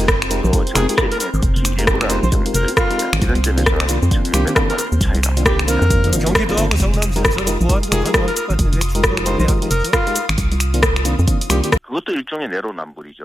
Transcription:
Already playing: F1 C4 C5
0.08 kick, cross-stick, shaker
0.22 finger snap, shaker
0.31 G#3 D#4 F4 G4 A#4, open hi-hat, shaker
0.44 A#1, shaker
0.53 G#3 D#4 F4 G4 A#4, kick, closed hi-hat, shaker
0.67 closed hi-hat, shaker
0.75 F1 G#3 D#4 F4 G4 G#4 A#4, finger snap, open hi-hat, shaker
0.89 G#3 D#4 F4 G4 G#4 A#4, closed hi-hat, shaker
0.98 G#3 D#4 F4 G4 A#4, kick, cross-stick, shaker
1.11 A#4, closed hi-hat, shaker
1.20 A#4, open hi-hat, shaker
1.34 G#1, shaker
1.43 F1, kick, closed hi-hat, shaker
1.56 F1, closed hi-hat, shaker
1.65 finger snap, open hi-hat, shaker
1.79 G#3 D#4 F4 G4 A#4, closed hi-hat, shaker
1.87 kick, cross-stick, shaker
2.01 finger snap, shaker
2.10 G#3 D#4 F4 G4 A#4 C5, open hi-hat, shaker
2.23 A#1 C5, shaker
2.32 G#3 D#4 F4 G4 A#4, kick, closed hi-hat, shaker
2.46 G#3 D#4 F4 G4 A#4, closed hi-hat, shaker
2.54 F1 A#4, open hi-hat, shaker
2.68 closed hi-hat, shaker
2.77 F4, kick, cross-stick, shaker
2.90 G#3 D#4 F4 G4 A#4, closed hi-hat, shaker
2.99 open hi-hat, shaker
3.13 G#1, finger snap, shaker
3.22 C2, kick, closed hi-hat, shaker
3.35 C2, closed hi-hat, shaker
3.44 finger snap, open hi-hat, shaker
3.58 D#3 A#3 C4 D4 F4, closed hi-hat, shaker
3.66 kick, cross-stick, shaker
3.80 finger snap, shaker
3.89 D#3 A#3 C4 D4 F4, open hi-hat, shaker
4.03 F2, shaker
4.11 D#3 A#3 C4 D4 F4, kick, closed hi-hat, shaker
4.25 closed hi-hat, shaker
4.33 C2 D#3 A#3 C4 D4 F4 G4, finger snap, open hi-hat, shaker
4.47 D#3 A#3 C4 D4 F4 G4, closed hi-hat, shaker
4.56 D#3 A#3 C4 D4 F4, kick, cross-stick, shaker
4.70 A#4, closed hi-hat, shaker
4.78 A#4, open hi-hat, shaker
4.92 D#2, shaker
5.01 C2, kick, closed hi-hat, shaker
5.15 C2, closed hi-hat, shaker
5.23 finger snap, open hi-hat, shaker
5.37 D#3 A#3 C4 D4 F4, closed hi-hat, shaker
5.45 G4, kick, cross-stick, shaker
5.59 finger snap, shaker
5.68 D#3 A#3 C4 D4 F4 A#4, open hi-hat, shaker
5.82 F2, shaker
5.90 D#3 A#3 C4 D4 F4, kick, closed hi-hat, shaker
6.04 D#3 A#3 C4 D4 F4, closed hi-hat, shaker
6.13 G1 D#3 A#3 C4 D4 F4, open hi-hat, shaker
6.26 D#3 A#3 C4 D4 F4, closed hi-hat, shaker
6.35 kick, cross-stick, shaker
6.49 D#3 A#3 C4 D4 F4, closed hi-hat, shaker
6.57 G1 D#3 A#3 C4 D4 F4, open hi-hat, shaker
6.71 D#2, finger snap, shaker
6.80 F1 F4 D#6, kick, closed hi-hat, shaker
6.94 F1, closed hi-hat, shaker
7.02 finger snap, open hi-hat, shaker
7.16 G#3 D#4 F4 G4 A#4, closed hi-hat, shaker
7.25 kick, cross-stick, shaker
7.38 finger snap, shaker
7.47 G#3 D#4 F4 G4 A#4, open hi-hat, shaker
7.61 A#1, shaker
7.69 G#3 D#4 F4 G4 A#4, kick, closed hi-hat, shaker
7.83 closed hi-hat, shaker
7.92 F1 G#3 D#4 F4 G4 G#4 A#4, finger snap, open hi-hat, shaker
8.05 G#3 D#4 F4 G4 G#4 A#4, closed hi-hat, shaker
8.14 G#3 D#4 G4 A#4, kick, cross-stick, shaker
8.28 A#4, closed hi-hat, shaker
8.36 A#4, open hi-hat, shaker
8.50 G#1, shaker
8.59 F1, kick, closed hi-hat, shaker
8.73 F1, closed hi-hat, shaker
8.81 finger snap, open hi-hat, shaker
8.95 G#3 D#4 F4 G4 A#4, closed hi-hat, shaker
9.04 kick, cross-stick, shaker
9.17 finger snap, shaker
9.26 G#3 D#4 F4 G4 A#4 C5, open hi-hat, shaker
9.39 A#1 C5, shaker
9.48 G#3 D#4 F4 G4 A#4, kick, closed hi-hat, shaker
9.62 G#3 D#4 F4 G4 A#4, closed hi-hat, shaker
9.70 F1 A#4, open hi-hat, shaker
9.85 closed hi-hat, shaker
9.93 F4, kick, cross-stick, shaker
10.07 G#3 D#4 F4 G4 A#4, closed hi-hat, shaker
10.16 open hi-hat, shaker
10.29 G#1, finger snap, shaker
10.38 C2, kick, closed hi-hat, shaker
10.52 C2, closed hi-hat, shaker
10.60 finger snap, open hi-hat, shaker
10.74 D#3 A#3 C4 D4 F4, closed hi-hat, shaker
10.83 kick, cross-stick, shaker
10.96 finger snap, shaker
11.05 D#3 A#3 C4 D4 F4, open hi-hat, shaker
11.19 F2, shaker
11.28 D#3 A#3 C4 D4 F4, kick, closed hi-hat, shaker
11.41 closed hi-hat, shaker
11.50 C2 D#3 A#3 C4 D4 F4 G4, finger snap, open hi-hat, shaker
11.64 D#3 A#3 C4 D4 F4 G4, closed hi-hat, shaker
11.72 D#3 A#3 C4 D4 F4, kick, cross-stick, shaker

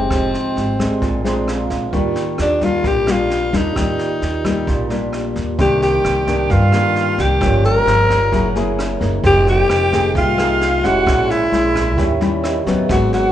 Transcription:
Already playing: F#1 G#3 C4 D#4 G4 A#4 C#5 D#5
0.08 F1 F3 G4, kick, cross-stick, snare
0.12 C5 D#5
0.34 snare
0.56 G#1, snare
0.79 G#3 C4 D4, kick, cross-stick, snare
1.00 A#1 A#2 F4 G#4 C5, kick, snare
1.06 D5
1.24 G#3 C4 D4 A#5, snare
1.48 cross-stick, snare
1.70 A#1, kick, snare
1.91 D#2 D#3 G3 A#3 D4 F4 G4 A#4, kick, snare
1.96 D5
2.15 snare
2.38 D#2 D4, cross-stick, snare
2.61 G3 A#3 D4 F4, kick, snare
2.84 A#1 A#2 G4, kick, snare
3.07 G3 A#3 D4, cross-stick, snare
3.11 F4
3.30 snare
3.53 D#2 G3 A#3 D4, kick, snare
3.57 D#4
3.73 D#2 D#3 G3 A#3 F4 G4, kick, cross-stick, snare
3.77 A#4 D5
3.99 snare
4.22 D#2, snare
4.44 G3 A#3, kick, cross-stick, snare
4.67 A#1 A#2, kick, snare
4.90 G3 A#3 D4, snare
5.13 cross-stick, snare
5.36 D#2, kick, snare
5.57 C2 C3 D#3 A#3 D4 G4 A#4 G5, kick, snare
5.62 D5
5.81 G4 G5, snare
6.04 C2, cross-stick, snare
6.27 D#3 A#3 D4, kick, snare
6.50 G2 F4 F5, kick, snare
6.72 D#3 A#3 D4, cross-stick, snare
6.96 snare
7.18 C2 G4 G5, kick, snare
7.38 G1 G2 F3 A#3 C#4 F4 G4, kick, cross-stick, snare
7.42 A#4 C#5
7.64 A#4 A#5, snare
7.86 G1 F3 A#3 C#4, snare
8.09 kick, cross-stick, snare
8.29 F#1 F#3 A#3 E4 G#4, kick, snare
8.33 E4 A#4
8.55 A#3 E4 G#4, snare
8.79 cross-stick, snare
9.00 F#1 A#3 D#4, kick, snare
9.24 F1 F3 G4 A#4 G5, kick, snare
9.28 D#5
9.47 G4 G5, snare
9.69 F1, cross-stick, snare
9.92 A#3 D#4 G#4, kick, snare
10.15 C2 C3 F4 F5, kick, snare
10.38 A#3 D#4 G#4, cross-stick, snare
10.61 snare
10.82 F1 G#3 C#4 E4 F#4 G4 G#4 A#4 D#5 F#5, kick, snare
11.03 A#1 A#2 G#4 A#4, kick, cross-stick, snare
11.07 C#5 E5
11.30 E4 E5, snare
11.52 A#1 G#3 C#4 E4, snare
11.75 kick, cross-stick, snare
11.95 D#2 D#3 G3 C#4 E4 G4 A#4, kick, snare
11.99 C#5 E5
12.21 G3 C#4 E4, snare
12.44 D#5, cross-stick, snare
12.66 D#2 F#3 B3 C#4, kick, snare
12.86 G#1 G#2 G#4 A#4 F#5, kick, snare
12.90 F#4 B4 C#5
13.13 F#4 F#5, snare

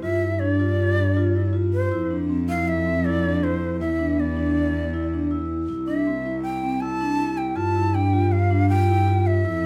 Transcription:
0.02 G2 F4 E5
0.22 E4
0.39 D4 D5
0.60 F4
0.97 D4
1.17 F4
1.35 E4
1.53 F4
1.73 C5
1.91 F2 E4
2.11 D4
2.30 C4
2.48 E4 F5
2.68 E5
2.86 C4
3.05 E4 D5
3.24 D4
3.43 E4 C5
3.80 E2 E4 E5
3.99 D4
4.18 B3 D5
4.37 D4
4.74 B3
4.93 E4
5.13 D4
5.31 E4
5.69 C2 E4
5.87 D4 E5
6.07 C4
6.26 E4
6.43 G5
6.63 C4
6.81 E4 A5
7.01 D4
7.19 E4
7.37 G5
7.56 G2 F4 A5
7.76 E4
7.94 D4 G5
8.13 F4
8.32 F5
8.51 D4
8.69 F4 G5
8.88 E4
9.08 F4
9.27 E5
9.45 F2 E4

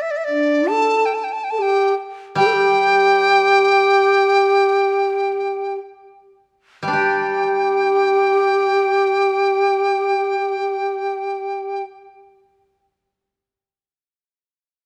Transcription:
0.02 E5
0.11 D5
0.17 E5
0.24 D4 D5
0.67 A4 A5
1.06 G5
1.14 A5
1.24 G5
1.33 A5
1.44 G5
1.50 A4 A5
1.59 G4 G5
2.35 G3 G5
2.40 G4
2.46 A4
2.53 G4
6.83 G3
6.88 D4
6.93 G4 G5

